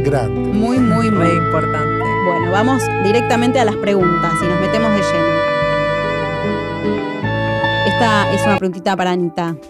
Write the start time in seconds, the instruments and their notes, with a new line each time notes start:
Already playing: fingered electric bass B1, steel-string acoustic guitar E2 E3 G3 B3 G4, viola G4
0.36 steel-string acoustic guitar B3
0.72 clarinet D5
0.76 fingered electric bass A1, steel-string acoustic guitar A2, analog synth pad C#3 E3 A3 E4, viola A4, clarinet E5
1.16 fingered electric bass A1, steel-string acoustic guitar C#4
1.22 clarinet E5
2.02 clarinet B5
2.39 fingered electric bass A1
2.43 clarinet A5
2.82 clarinet G#5
3.61 steel-string acoustic guitar C#4
4.00 fingered electric bass G#1, steel-string acoustic guitar G#2, analog synth pad D3 B3, viola B4, clarinet E5
4.41 fingered electric bass G#1, steel-string acoustic guitar D4, clarinet D5
5.61 fingered electric bass G#1
6.04 steel-string acoustic guitar G#4
6.44 steel-string acoustic guitar G#3
6.84 steel-string acoustic guitar G#3 D4 G#4
7.23 fingered electric bass A1, steel-string acoustic guitar A2, analog synth pad C#3 G#3, viola C#5, clarinet A5
7.63 fingered electric bass A1, steel-string acoustic guitar E4, clarinet A5
8.44 clarinet G#5